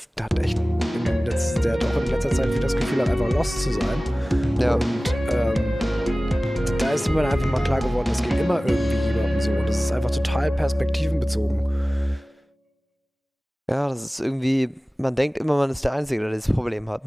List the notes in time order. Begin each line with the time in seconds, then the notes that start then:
0.31 D#2 D#3 F#3 A#3 D#4 F4, kick, closed hi-hat
0.44 mid tom
0.56 D#2, closed hi-hat
0.81 snare, closed hi-hat
1.06 D#2 C#5, kick, closed hi-hat
1.31 D#2 C5, closed hi-hat
1.56 C#2 A#4, kick, closed hi-hat
1.81 C2, snare, closed hi-hat
2.06 F1, closed hi-hat
2.31 F#1 A#3 C#4 F#4 A#4, kick, closed hi-hat
2.44 mid tom
2.56 F#1, closed hi-hat
2.81 F#4, snare, closed hi-hat
3.06 F#1, kick, closed hi-hat
3.31 F#1, kick, closed hi-hat
3.56 F#1, closed hi-hat
3.81 F1, snare, closed hi-hat
4.06 C2, closed hi-hat
4.31 C#2 F3 G#3 C#4 F4, kick, closed hi-hat
4.44 mid tom
4.56 C#2, closed hi-hat
4.81 snare, closed hi-hat
5.06 C#2 C#5, kick, closed hi-hat
5.31 C#2, closed hi-hat
5.56 A#1 C5, kick, closed hi-hat
5.81 G#1 A#4, snare, closed hi-hat
6.06 F1 G#3 C4 F4 G#4, closed hi-hat
6.31 C5, kick, closed hi-hat
6.43 mid tom
6.56 F1 A#4, closed hi-hat
6.81 G#4, snare, closed hi-hat
7.06 F1, kick, closed hi-hat
7.31 F1, kick, closed hi-hat
7.44 mid tom
7.56 F#1 F5, closed hi-hat, mid tom
7.81 F1 G#5, snare, closed hi-hat
8.06 C2, snare, closed hi-hat
8.18 snare
8.29 C#2 F3 G#3 C#4 F4 C#5, kick, snare
8.67 C#2 G#3 C#4 F4 C#5, kick, crash